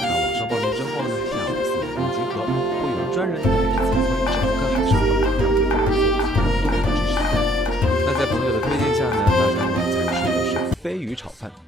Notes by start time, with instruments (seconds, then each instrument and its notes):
0.01 steel-string acoustic guitar D3 G3 A#3 F4, accordion F5, fiddle F5
0.10 steel-string acoustic guitar G3 A#3 F4
0.26 steel-string acoustic guitar G3 A#3 F4
0.33 steel-string acoustic guitar D3 G3 A#3 F4
0.49 steel-string acoustic guitar D#3 G3 A#3 F4, fiddle A#4, accordion A#4
0.57 steel-string acoustic guitar G3 A#3 F4
0.63 fiddle C5
0.72 steel-string acoustic guitar F4, fiddle A#4, accordion A#4
0.77 steel-string acoustic guitar G3 A#3
0.83 steel-string acoustic guitar D#3 G3 A#3 F4, accordion A#4, fiddle A#4
0.98 steel-string acoustic guitar D#3 G3 A#3 F4, fiddle C5, accordion C5
1.07 steel-string acoustic guitar G3 A#3 F4
1.24 steel-string acoustic guitar G3 A#3 F4
1.32 steel-string acoustic guitar D#3 G3 A#3 F4, fiddle D5, accordion D5
1.47 steel-string acoustic guitar D#3 G3 A#3 F4, fiddle C5, accordion C5
1.57 steel-string acoustic guitar G3 A#3 F4
1.74 steel-string acoustic guitar G3 A#3 F4
1.80 steel-string acoustic guitar D#3 G3 A#3 F4, fiddle A#4
1.85 accordion A#4
1.95 steel-string acoustic guitar F2 C3 F3 G3 A3 F4, fiddle F4
2.00 accordion F4
2.05 steel-string acoustic guitar F3 G3 A3 F4
2.22 steel-string acoustic guitar F3 G3 A3 F4
2.30 steel-string acoustic guitar F3 G3 A3 F4, fiddle G4
2.35 fiddle F4, accordion F4
2.46 steel-string acoustic guitar F2 C3 F3 G3 A3 F4
2.54 steel-string acoustic guitar F3 G3 A3 F4
2.71 steel-string acoustic guitar F3 G3 A3 F4, fiddle D#4 F4
2.76 steel-string acoustic guitar F3, accordion F4
2.80 steel-string acoustic guitar G3 A3 F4
2.96 steel-string acoustic guitar F2 C3 F3 G3 A3 F4
3.04 steel-string acoustic guitar F3 G3 A3 F4
3.21 steel-string acoustic guitar F3 G3 A3 F4
3.29 steel-string acoustic guitar F3 G3 A3 F4
3.37 fiddle A#4
3.43 upright bass F1, steel-string acoustic guitar F3 A3 C4 F4, mandolin A4, fiddle A4, accordion A4, bodhran
3.54 steel-string acoustic guitar A3 C4 F4
3.63 bodhran
3.70 steel-string acoustic guitar A3 C4 F4, fiddle A#4
3.77 steel-string acoustic guitar F3 A3 C4 F4, fiddle A4, mandolin A4, accordion A4, bodhran
3.92 steel-string acoustic guitar F3 A3 C4 F4, fiddle C5, mandolin C5, accordion C5, bodhran
4.03 steel-string acoustic guitar A3 C4 F4
4.11 bodhran
4.18 steel-string acoustic guitar A3 C4 F4
4.26 steel-string acoustic guitar F3 A3 C4 F4, mandolin D5, fiddle D5, bodhran
4.35 bodhran
4.40 steel-string acoustic guitar F3 A3 C4 F4, fiddle C5, mandolin C5, accordion C5, bodhran
4.50 steel-string acoustic guitar A3 C4 F4
4.60 bodhran
4.68 steel-string acoustic guitar A3 C4 F4
4.75 steel-string acoustic guitar F3 A3 C4 F4, mandolin A4, fiddle A4, accordion A4, bodhran
4.90 upright bass G1, steel-string acoustic guitar G3 A#3 D#4 G4, mandolin A#4, fiddle A#4, accordion A#4, bodhran
4.99 steel-string acoustic guitar A#3 D#4 G4
5.08 bodhran
5.16 steel-string acoustic guitar A#3 D#4 G4
5.23 steel-string acoustic guitar G3 A#3 D#4 G4, mandolin C5, accordion C5, fiddle C5, bodhran
5.39 steel-string acoustic guitar G3 A#3 D#4 G4, mandolin A#4, accordion A#4, fiddle A#4, bodhran
5.47 steel-string acoustic guitar A#3 D#4 G4
5.56 mandolin A#4, bodhran
5.64 steel-string acoustic guitar A#3 D#4 G4
5.70 steel-string acoustic guitar G3 A#3 D#4, mandolin A4, fiddle A4, bodhran
5.75 steel-string acoustic guitar G4
5.79 bodhran
5.86 steel-string acoustic guitar G3 A#3 D#4 G4, mandolin G4, accordion G4, fiddle G4, bodhran
5.96 steel-string acoustic guitar A#3 D#4 G4
6.04 bodhran
6.13 steel-string acoustic guitar A#3 D#4 G4
6.19 steel-string acoustic guitar G3 A#3 D#4 G4, mandolin G4, accordion G4, fiddle G4, bodhran
6.35 upright bass F1, steel-string acoustic guitar F2 D3 F3 A#3 D4 F4, mandolin A#4, accordion A#4, fiddle A#4, bodhran
6.46 steel-string acoustic guitar F3 A#3 D4 F4
6.53 bodhran
6.62 steel-string acoustic guitar F3 A#3 D4 F4, mandolin A#4
6.69 steel-string acoustic guitar F3 A#3 D4 F4, accordion A#4, fiddle A#4, bodhran
6.83 steel-string acoustic guitar F2 D3 F3 A#3 D4 F4, mandolin D5, accordion D5, fiddle D5, bodhran
6.93 steel-string acoustic guitar F3 A#3 D4 F4
7.02 bodhran
7.10 steel-string acoustic guitar F3 A#3 D4 F4
7.16 steel-string acoustic guitar F3 A#3 D4 F4, mandolin D#5, accordion D#5, bodhran
7.21 fiddle D#5, bodhran
7.31 steel-string acoustic guitar F2 D3 F3 A#3 D4 F4, mandolin D5, bodhran
7.35 accordion D5, fiddle D5
7.41 steel-string acoustic guitar F3 A#3 F4
7.57 steel-string acoustic guitar F3 A#3 D4 F4
7.66 steel-string acoustic guitar F3 A#3 D4 F4, mandolin A#4, accordion A#4, bodhran
7.70 fiddle A#4
7.81 upright bass D#2, steel-string acoustic guitar D#3 G3 A#3 F4, mandolin C5, fiddle C5, accordion C5, bodhran
7.91 steel-string acoustic guitar G3 A#3 F4
8.00 mandolin C5, bodhran
8.07 steel-string acoustic guitar G3 A#3 F4
8.15 steel-string acoustic guitar D#3 G3 A#3 F4, mandolin D5, accordion D5, fiddle D5, bodhran
8.30 steel-string acoustic guitar D#3 G3 A#3 F4, accordion C5, mandolin C5, fiddle C5, bodhran
8.38 steel-string acoustic guitar G3 A#3 F4
8.49 bodhran
8.55 steel-string acoustic guitar G3 A#3 F4
8.60 steel-string acoustic guitar D#3 G3, mandolin A#4, fiddle C5, bodhran
8.64 steel-string acoustic guitar A#3 F4, fiddle A#4
8.71 bodhran
8.78 steel-string acoustic guitar D#3 G3 A#3 F4, fiddle A4, mandolin A4, accordion A4, bodhran
8.86 steel-string acoustic guitar G3 A#3 F4
8.97 mandolin A#4, bodhran
9.03 steel-string acoustic guitar G3 A#3 F4
9.11 steel-string acoustic guitar D#3 G3 A#3 F4, accordion A4, fiddle A4, mandolin A4, bodhran
9.26 upright bass F2, steel-string acoustic guitar F3 G3 C4 F4, fiddle C5, mandolin C5, accordion C5, bodhran
9.36 steel-string acoustic guitar G3 C4
9.45 mandolin D5, bodhran
9.50 steel-string acoustic guitar G3 C4 F4
9.57 steel-string acoustic guitar F3 G3 C4 F4, accordion C5, fiddle D5, bodhran
9.63 mandolin C5, fiddle C5
9.74 steel-string acoustic guitar F3 G3 C4 F4, accordion D#5, mandolin D#5, fiddle D#5, bodhran
9.83 steel-string acoustic guitar G3 C4 F4
9.92 mandolin D#5, bodhran
10.01 steel-string acoustic guitar G3 C4 F4
10.08 steel-string acoustic guitar F3 G3 C4 F4, mandolin F5, accordion F5, bodhran
10.12 fiddle F5
10.16 bodhran
10.24 steel-string acoustic guitar F3 G3 C4 F4, mandolin D#5, accordion D#5, fiddle D#5, bodhran
10.32 steel-string acoustic guitar G3 C4 F4
10.41 bodhran
10.48 steel-string acoustic guitar G3 C4 F4
10.56 steel-string acoustic guitar F3 G3 C4 F4, bodhran